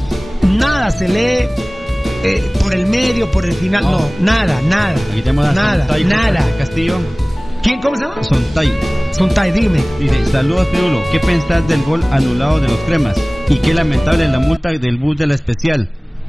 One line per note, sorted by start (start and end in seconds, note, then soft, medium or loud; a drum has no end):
0.00 0.19 C#2 medium
0.00 0.57 B3 medium
0.00 0.57 D4 medium
0.11 0.28 F#4 medium
0.11 0.29 A4 medium
0.11 0.29 D5 medium
0.11 snare loud
0.11 closed hi-hat medium
0.11 tambourine medium
0.41 0.49 D2 medium
0.41 0.54 F#3 medium
0.41 0.54 D4 medium
0.41 0.50 F#4 medium
0.41 0.50 A4 medium
0.41 0.54 A4 medium
0.41 0.50 D5 medium
0.41 kick loud
0.41 snare soft
0.41 closed hi-hat medium
0.41 tambourine medium
0.52 0.58 C2 medium
0.59 0.83 B1 loud
0.59 1.25 F#3 medium
0.59 0.68 C#4 medium
0.59 1.25 B4 medium
0.59 1.11 E5 loud
0.59 kick medium
0.59 snare loud
0.59 closed hi-hat medium
0.59 tambourine medium
0.67 1.28 D4 medium
0.89 1.04 A1 medium
0.89 closed hi-hat medium
0.89 tambourine medium
1.07 1.32 A1 medium
1.07 1.25 D4 medium
1.07 1.26 F#4 medium
1.07 1.26 B4 loud
1.07 1.59 D5 loud
1.07 snare loud
1.07 closed hi-hat medium
1.07 tambourine medium
1.24 closed hi-hat soft
1.38 1.64 B1 medium
1.38 kick loud
1.38 closed hi-hat medium
1.38 tambourine medium
1.49 closed hi-hat medium
1.56 2.39 C#5 loud
1.56 snare loud
1.56 closed hi-hat medium
1.56 tambourine medium
1.86 1.95 B1 medium
1.86 kick medium
1.86 closed hi-hat medium
1.86 tambourine medium
1.97 2.03 C#2 medium
2.04 2.28 B1 medium
2.04 2.22 D4 medium
2.04 2.22 F#4 medium
2.04 2.23 B4 loud
2.04 snare loud
2.04 closed hi-hat medium
2.04 tambourine loud
2.36 2.50 C2 medium
2.36 2.48 F#3 medium
2.36 2.48 D4 medium
2.36 2.48 B4 medium
2.36 2.56 B4 loud
2.36 kick medium
2.36 snare soft
2.36 closed hi-hat medium
2.36 tambourine medium
2.54 2.77 B1 loud
2.54 3.19 G3 medium
2.54 3.19 D4 medium
2.54 3.19 B4 medium
2.54 3.03 D5 loud
2.54 kick medium
2.54 snare loud
2.54 closed hi-hat medium
2.54 tambourine medium
2.84 2.97 B1 medium
2.84 closed hi-hat medium
2.84 tambourine medium
3.01 3.25 A1 medium
3.01 3.19 D4 medium
3.01 3.20 G4 medium
3.01 3.20 B4 medium
3.01 3.46 C#5 loud
3.01 snare loud
3.01 closed hi-hat medium
3.01 tambourine medium
3.18 closed hi-hat medium
3.32 3.69 G1 medium
3.32 kick loud
3.32 closed hi-hat medium
3.32 tambourine medium
3.46 3.53 C#5 medium
3.51 4.34 B4 medium
3.51 snare loud
3.51 closed hi-hat medium
3.51 tambourine medium
3.82 4.06 A1 medium
3.82 kick medium
3.82 closed hi-hat medium
3.82 tambourine medium
3.98 4.16 D4 medium
3.98 4.16 G4 medium
3.98 4.17 B4 medium
3.98 snare loud
3.98 closed hi-hat medium
3.98 tambourine loud
4.30 4.37 A1 loud
4.30 5.02 A3 medium
4.30 4.37 E4 medium
4.30 5.02 E4 medium
4.30 4.38 A4 medium
4.30 4.50 A4 medium
4.30 5.02 B4 medium
4.30 4.38 B4 medium
4.30 kick loud
4.30 closed hi-hat medium
4.30 tambourine medium
4.38 4.45 A#1 medium
4.47 4.70 A1 medium
4.47 4.97 C#5 medium
4.47 snare loud
4.47 closed hi-hat medium
4.47 tambourine medium
4.79 4.91 G1 medium
4.79 closed hi-hat medium
4.79 tambourine medium
4.94 5.18 G1 loud
4.94 5.12 E4 medium
4.94 5.12 A4 medium
4.94 5.25 B4 medium
4.94 5.13 B4 medium
4.94 snare loud
4.94 closed hi-hat medium
4.94 tambourine medium
5.11 closed hi-hat medium
5.25 5.39 A1 medium
5.25 5.45 A4 medium
5.25 kick loud
5.25 closed hi-hat medium
5.25 tambourine medium
5.36 closed hi-hat medium
5.42 5.67 A1 medium
5.42 7.85 B4 loud
5.42 snare loud
5.42 closed hi-hat medium
5.42 tambourine medium
5.73 5.88 C#2 medium
5.73 kick medium
5.73 closed hi-hat medium
5.73 tambourine medium
5.91 6.15 B1 loud
5.91 6.09 E4 medium
5.91 6.09 A4 medium
5.91 6.09 B4 medium
5.91 snare loud
5.91 closed hi-hat medium
5.91 tambourine loud
6.22 6.36 A#1 medium
6.22 6.34 A3 medium
6.22 6.34 E4 medium
6.22 6.35 D5 loud
6.22 kick medium
6.22 closed hi-hat medium
6.22 tambourine medium
6.39 6.63 A1 loud
6.39 7.05 A3 medium
6.39 7.05 E4 medium
6.39 7.05 B4 loud
6.39 kick loud
6.39 snare loud
6.39 closed hi-hat medium
6.39 tambourine loud
6.71 6.85 A1 medium
6.71 closed hi-hat medium
6.71 tambourine medium
6.88 7.12 G1 medium
6.88 7.05 E4 medium
6.88 7.06 A4 medium
6.88 7.06 B4 medium
6.88 snare loud
6.88 closed hi-hat medium
6.88 tambourine medium
7.19 7.32 F#1 medium
7.19 7.36 B5 medium
7.19 kick loud
7.19 closed hi-hat medium
7.19 tambourine medium
7.29 closed hi-hat medium
7.36 7.66 B3 medium
7.36 7.66 D4 medium
7.36 7.66 A5 medium
7.68 7.85 D4 medium
7.68 7.85 F#4 medium
7.68 7.84 F#5 medium
7.84 8.32 C#4 medium
7.84 8.02 E4 medium
7.84 8.31 E4 medium
7.84 8.02 A4 medium
7.84 8.02 B4 medium
7.84 8.15 E5 medium
8.16 8.27 A3 loud
8.16 8.24 E4 medium
8.16 8.27 E4 medium
8.16 8.24 A4 medium
8.16 8.27 B4 loud
8.16 8.25 B4 medium
8.16 8.33 D5 medium
8.33 8.57 D2 loud
8.33 8.41 F3 medium
8.33 8.98 A3 medium
8.33 8.98 D4 medium
8.33 8.98 A4 medium
8.33 8.49 B4 loud
8.33 kick loud
8.33 snare loud
8.33 crash medium
8.33 tambourine medium
8.39 9.01 F#3 medium
8.63 8.78 C#2 loud
8.63 9.16 C#5 loud
8.63 kick medium
8.63 closed hi-hat medium
8.63 tambourine medium
8.81 9.04 C#2 medium
8.81 8.99 F#4 medium
8.81 8.99 A4 medium
8.81 9.00 D5 loud
8.81 snare loud
8.81 closed hi-hat medium
8.81 tambourine medium
9.12 9.37 D2 medium
9.12 9.62 D5 loud
9.12 closed hi-hat medium
9.12 tambourine medium
9.30 kick loud
9.30 snare loud
9.30 closed hi-hat loud
9.30 tambourine loud
9.46 closed hi-hat medium
9.60 9.68 D2 medium
9.60 9.86 F#3 medium
9.60 9.86 A3 medium
9.60 9.86 D4 medium
9.60 9.86 A4 medium
9.60 9.77 B4 loud
9.60 kick medium
9.60 closed hi-hat medium
9.60 tambourine medium
9.70 9.76 E2 medium
9.76 10.02 D2 medium
9.76 9.95 F#4 medium
9.76 9.80 G#4 medium
9.76 10.12 A4 loud
9.76 9.96 A4 medium
9.76 9.96 D5 loud
9.76 snare loud
9.76 closed hi-hat medium
9.76 tambourine loud
10.07 10.22 A1 loud
10.07 10.80 E3 medium
10.07 10.80 A3 medium
10.07 10.80 C#4 medium
10.07 10.16 E4 medium
10.07 10.30 G4 loud
10.07 10.80 A4 medium
10.07 10.17 A4 medium
10.07 10.17 C#5 medium
10.07 kick loud
10.07 tambourine medium
10.07 crash medium
10.25 10.49 A1 loud
10.25 10.59 A4 loud
10.25 snare loud
10.25 closed hi-hat medium
10.25 tambourine loud
10.57 10.70 G1 medium
10.57 12.02 C#5 loud
10.57 kick loud
10.57 closed hi-hat medium
10.57 tambourine medium
10.74 10.91 E4 medium
10.74 11.04 F#4 medium
10.74 10.92 A4 medium
10.74 11.04 A4 medium
10.74 10.92 C#5 loud
10.74 snare loud
10.74 closed hi-hat medium
10.74 tambourine medium
10.90 muted fingered electric bass stroke soft
11.04 11.29 F#1 medium
11.04 11.22 F#4 medium
11.04 closed hi-hat medium
11.04 tambourine medium
11.22 11.98 C#4 medium
11.22 11.98 E4 medium
11.22 kick medium
11.22 snare loud
11.22 closed hi-hat loud
11.22 tambourine loud
11.52 11.60 G1 loud
11.52 11.80 E3 medium
11.52 11.79 A3 medium
11.52 11.79 C#4 medium
11.52 11.80 B4 medium
11.52 11.70 B5 medium
11.52 kick medium
11.52 closed hi-hat medium
11.52 tambourine medium
11.61 11.79 A1 medium
11.71 11.88 E4 medium
11.71 11.88 A4 medium
11.71 11.89 C#5 loud
11.71 12.01 A5 medium
11.71 snare loud
11.71 closed hi-hat loud
11.71 tambourine loud
12.01 12.09 B1 loud
12.01 12.74 F#3 loud
12.01 12.74 B3 loud
12.01 12.74 D4 medium
12.01 12.74 B4 loud
12.01 12.19 F#5 medium
12.01 kick loud
12.01 snare soft
12.01 closed hi-hat medium
12.01 tambourine medium
12.09 12.16 C2 loud
12.18 12.42 B1 loud
12.18 12.54 B4 medium
12.18 snare loud
12.18 closed hi-hat medium
12.18 tambourine medium
12.50 12.63 A1 medium
12.50 13.02 C#5 medium
12.50 kick medium
12.50 closed hi-hat medium
12.50 tambourine medium
12.66 12.90 A1 loud
12.66 12.84 F#4 loud
12.66 12.84 B4 medium
12.66 12.85 D5 loud
12.66 snare loud
12.66 closed hi-hat loud
12.66 tambourine medium
12.97 13.10 B1 medium
12.97 13.19 D5 loud
12.97 closed hi-hat medium
12.97 tambourine medium
13.16 13.50 C#5 loud
13.16 kick medium
13.16 snare loud
13.16 closed hi-hat medium
13.16 tambourine medium
13.30 muted fingered electric bass stroke medium
13.30 closed hi-hat medium
13.47 13.60 B1 medium
13.47 13.72 F#3 medium
13.47 13.72 B3 medium
13.47 13.72 D4 medium
13.47 13.72 B4 medium
13.47 13.98 B4 medium
13.47 kick medium
13.47 closed hi-hat medium
13.47 tambourine medium
13.56 closed hi-hat medium
13.63 13.86 D2 medium
13.63 13.80 F#4 medium
13.63 13.81 B4 medium
13.63 13.82 D5 loud
13.63 snare loud
13.63 closed hi-hat loud
13.63 tambourine loud
13.94 14.07 F2 medium
13.94 14.06 F#3 medium
13.94 14.06 B3 medium
13.94 14.06 D4 medium
13.94 14.02 F#4 medium
13.94 14.06 B4 medium
13.94 14.03 B4 medium
13.94 14.15 D5 loud
13.94 14.03 D5 medium
13.94 kick loud
13.94 snare soft
13.94 closed hi-hat medium
13.94 tambourine medium
14.12 14.35 E2 loud
14.12 14.57 G3 medium
14.12 14.57 B3 medium
14.12 14.57 E4 medium
14.12 14.20 A4 medium
14.12 14.57 E5 loud
14.12 kick loud
14.12 snare loud
14.12 closed hi-hat medium
14.12 tambourine loud
14.19 14.57 B4 medium
14.43 14.56 D2 medium
14.43 kick medium
14.43 closed hi-hat medium
14.43 tambourine medium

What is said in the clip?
nada se lee eh, por el medio, por el final, no, No. nada, nada. Aquí tenemos a nada, nada. Castillo. ¿Quién, ¿Cómo se llama? Sontay. Sontay, dime. Dice, saludos Pirulo, ¿qué pensás del gol anulado de los cremas? Y qué lamentable la multa del bus de la especial.